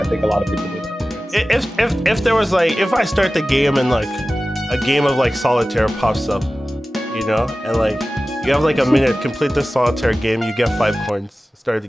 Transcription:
Already playing: E3 F3 C#4 D#4 B4 D#5
0.04 C#2 F3 C#4 D#4 B4, kick, closed hi-hat
0.31 closed hi-hat
0.47 F3 C#4 D#4 B4, kick, closed hi-hat
0.57 snare, closed hi-hat
0.84 muted slap bass stroke, closed hi-hat
1.00 D#2, kick, closed hi-hat
1.11 snare, closed hi-hat
1.37 muted slap bass stroke, kick, closed hi-hat
1.53 C#2, kick, closed hi-hat
1.63 snare, closed hi-hat
1.80 F#1
1.90 F1 F3 C#4 D#4 B4, kick, closed hi-hat
2.06 F#1, closed hi-hat
2.16 G#1 G#3 D#4 F#4 B4, kick, closed hi-hat, crash
2.43 closed hi-hat
2.59 closed hi-hat
2.69 C#5, snare, closed hi-hat
2.96 muted slap bass stroke, closed hi-hat
3.12 G#1, kick, closed hi-hat
3.23 D#5, snare, closed hi-hat
3.49 F#1 G#3 D#4 F#4 B4, kick, closed hi-hat
3.65 closed hi-hat
3.76 F#5, snare, closed hi-hat
3.92 G#1, kick
4.02 G#3 D#4 F#4 B4 G#5, open hi-hat
4.18 F#1, closed hi-hat
4.29 G#1 G#3 D#4 F#4 B4 F#5, kick, closed hi-hat
4.56 F#5, closed hi-hat
4.71 kick, closed hi-hat
4.82 snare, closed hi-hat
5.09 muted slap bass stroke, closed hi-hat
5.24 B1, kick, closed hi-hat
5.35 snare, closed hi-hat
5.61 G#3 D#4 F#4 B4, muted slap bass stroke, closed hi-hat
5.78 G#1, kick, closed hi-hat
5.88 snare, closed hi-hat
6.04 G#1
6.15 C#2 B3 D#4 F4 C#5, kick, open hi-hat
6.31 B1, closed hi-hat
6.41 C#2, kick, closed hi-hat
6.68 closed hi-hat
6.84 closed hi-hat
6.95 C#5, snare, closed hi-hat
7.21 muted slap bass stroke, closed hi-hat
7.37 C#2, kick, closed hi-hat
7.48 D#5, snare, closed hi-hat
7.74 B1 B3 D#4 F4 C#5, kick, closed hi-hat
7.90 closed hi-hat
8.01 G#5, snare, closed hi-hat
8.17 C#2, kick
8.27 B3 D#4 F4 C#5, open hi-hat
8.43 B1 F5, closed hi-hat
8.54 C#2 B3 D#4 F4 C#5 D#5, kick, closed hi-hat
8.81 closed hi-hat
8.96 kick, closed hi-hat
9.07 snare, closed hi-hat
9.34 muted slap bass stroke, open hi-hat
9.50 D#2, kick, closed hi-hat
9.60 snare, closed hi-hat
9.86 B3 D#4 F4 C#5, muted slap bass stroke, kick, closed hi-hat
10.03 C#2, kick, closed hi-hat
10.13 kick, snare
10.41 F5
10.66 G#1 G#3 D#4 F#4 B4 F#5, kick, closed hi-hat, crash, tambourine
10.93 G#5, closed hi-hat

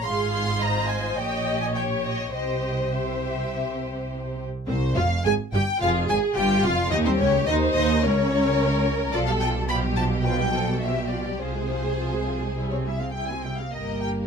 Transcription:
0.05 G#1 G#2 F4 G#4 F5 C6
0.33 C6
0.61 C5 D#5 A#5
0.89 G#5
1.17 A#1 A#2 G4 C#5 D#5 G5
1.61 G#5
1.75 G4 C#5 G5
2.04 D#5
2.33 C2 C3 G4 C5 D#5
2.93 G4 C5 E5
4.66 C2 C4 C5
4.96 F1 F2 F4 F5
5.25 G#1 G#2 G#4 G#5
5.53 G1 G2 G4 G5
5.80 F1 F2 F4 G#4 F5
6.09 G#1 G#2 G#4 G#5
6.35 G1 G2 F4 G4 G5
6.64 F1 F2 F4 F5
6.91 D#2 D#4 G4 D#5
7.05 C2 C4 C5
7.19 C#2 C#4 C#5
7.47 D#2 D#4 C5 D#5
7.75 D#2 D#4 D#5
8.03 C#2 C#4 A#4 C#5
8.31 A#4
9.13 B1 B2 F3 F4 A4 D5
9.27 G3 G4 F5
9.41 F3 F4 G5
9.55 G3 G4
9.69 F3 F4 G4 B5
9.84 G3 G4
9.97 F3 F4 A5
10.11 G3 G4
10.24 F3 F4 B4 G5
10.39 G3 G4
10.53 F3 F4 A4
10.68 G3 G4
10.81 F3 F4 G4 E5
10.96 G3 G4
11.10 F3 F4 D5
11.26 G3 G4
11.39 C2 C3 F3 F4 G#4 C5
11.54 G#3 G#4
11.69 F3 F4
11.83 G#3 G#4
11.98 F3 F4
12.12 G#3 G#4
12.27 F3 F4
12.42 G#3 G#4
12.56 G3 E4
12.71 C4 G4 C#5
12.85 G3 E4 E5
13.00 C4 G4 F5
13.13 G3 E4 G5
13.28 C4 G4 G#5
13.43 G3 E4 G5
13.58 C4 G4 F5
13.72 G1 G2 A#3 G4 A#4 D#5
14.01 G5

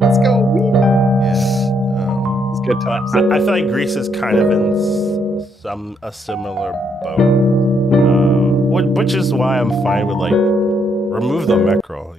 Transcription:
Already playing: G5
0.00 C3 G3 A#4 D5 D#5 F5
0.73 C3 G3 A#4 D5 D#5 F5
0.82 G5
2.09 A#5
2.25 C6
2.70 D6
2.99 D#6
3.14 G#3 F#4 A#4 B4 C#5
4.31 G#3 F#4 A#4 B4 C#5
4.41 D#5
6.29 F#5
6.57 F5
6.74 D#5
7.02 C#5
7.17 C3 G3 D#4 F4 A#4 D5
7.91 C3 G3 D4 F4 A#4 D5
7.99 D#4
9.71 F5
9.87 A5
10.15 A#5
10.30 G#3 F#4 A#4 B4 C#5
11.48 G#3 F#4 A#4 B4 C#5

